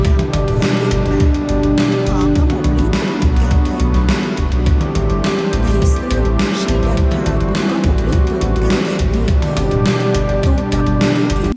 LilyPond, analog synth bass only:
\new Staff \with { instrumentName = "Analog synth bass" } { \clef bass \time 4/4 \key a \dorian \tempo 4 = 104 r8 g,,16 d,,16 r8 g,,16 g,,16 r8 g,,16 g,,16 r8 g,,16 g,,16 | r8 b,,16 a,,16 r8 b,,16 b,,16 r8 b,,16 b,,16 r8 fis,,16 b,,16 | r8 a,,16 g,,16 r8 a,,16 a,,16 r8 a,,16 a,,16 r8 a,,16 a,,16 | r8 a,,16 g,,16 r8 a,,16 a,,16 r8 a,,16 a,,16 r8 a,,16 a,,16 |
r8 g,,16 d,,16 r8 g,,16 g,,16 r8 g,,16 g,,16 r8 g,,16 g,,16 | }